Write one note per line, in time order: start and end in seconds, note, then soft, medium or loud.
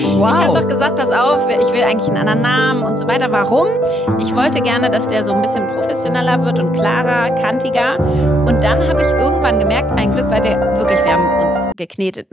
0.03 2.03 G2 medium
0.30 0.71 B3 soft
0.56 0.97 A4 soft
0.81 1.22 E5 soft
1.07 1.47 B4 soft
1.33 1.72 G5 medium
1.57 1.97 B4 medium
1.83 2.22 E5 soft
2.07 2.47 D3 soft
2.32 2.72 B3 soft
2.57 2.97 A4 soft
2.82 3.21 E5 soft
3.07 3.46 B4 soft
3.33 3.72 G5 soft
3.57 3.96 B4 soft
3.82 4.06 E5 soft
4.07 6.00 A2 medium
4.32 4.71 C4 medium
4.57 4.96 B4 soft
4.82 5.21 E5 soft
5.07 5.45 C5 soft
5.30 5.69 G5 medium
5.55 5.94 C5 medium
5.81 6.19 E5 soft
6.04 6.43 E3 soft
6.29 6.68 C4 soft
6.55 6.93 B4 soft
6.79 7.18 E5 medium
7.04 7.42 C5 soft
7.29 7.66 G5 soft
7.52 7.89 C5 soft
7.76 7.99 E5 soft
7.99 9.85 D2 medium
8.23 8.60 D4 medium
8.46 8.84 C5 soft
8.70 9.08 E5 soft
8.94 9.32 D5 medium
8.94 9.85 D6 soft
8.94 9.86 G6 soft
9.01 9.88 C7 soft
9.18 9.55 G5 medium
9.42 9.79 D5 medium
9.66 9.89 E5 soft
9.91 11.72 C2 medium
10.14 10.51 D4 soft
10.37 10.75 C5 medium
10.62 10.99 F5 medium
10.85 11.22 D5 medium
10.85 11.72 D6 soft
10.85 11.72 A#6 soft
10.91 11.72 C7 soft
11.08 11.45 A#5 medium
11.32 11.69 D5 medium
11.55 11.72 F5 medium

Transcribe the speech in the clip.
Wow. Ich habe doch gesagt, pass auf, ich will eigentlich einen anderen Namen und so weiter. Warum? Ich wollte gerne, dass der so ein bisschen professioneller wird und klarer, kantiger. Und dann habe ich irgendwann gemerkt, ein Glück, weil wir wirklich, wir haben uns geknetet,